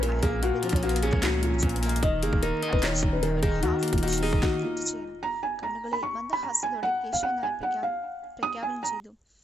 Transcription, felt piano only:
0.03 A#4
0.23 G#4
0.42 F#4
0.72 F4
0.83 F#4
1.03 G#4
1.23 F#4
1.43 F4
2.03 D#5
2.23 G#4
2.43 A#4
2.73 B4
2.83 C#5
3.13 B4
3.23 A#4
3.42 G#4
3.63 F#4
3.93 F4
4.03 F#4
4.23 G#4
4.43 F#4
4.63 F4
5.23 A#5
5.43 G#5
5.63 A#5
5.93 B5
6.03 C#6
6.33 B5
6.43 A#5
6.63 G#5
6.83 F#5
7.13 F5
7.23 F#5
7.43 G#5
7.63 F#5
7.83 F5
8.43 D#6
8.63 G#5
8.83 A#5

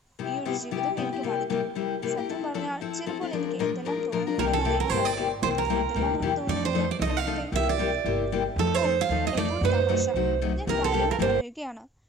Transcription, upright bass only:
4.38 C2
4.90 G1
5.42 C2
5.95 D2
6.20 E2
6.47 F2
7.00 C2
7.52 C2
8.04 G1
8.56 F2
9.09 D#2
9.35 F2
9.61 F#2
10.14 C2
10.67 C2
11.19 G1

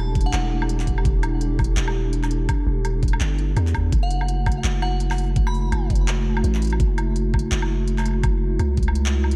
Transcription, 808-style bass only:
Already playing: E1
0.33 E1
1.05 E1
1.77 E1
2.67 E1
3.21 G1
3.57 E2
3.92 F#1
4.64 F#1
5.72 F#1
6.44 A1
6.80 F#1
7.52 F#1
8.60 C#2

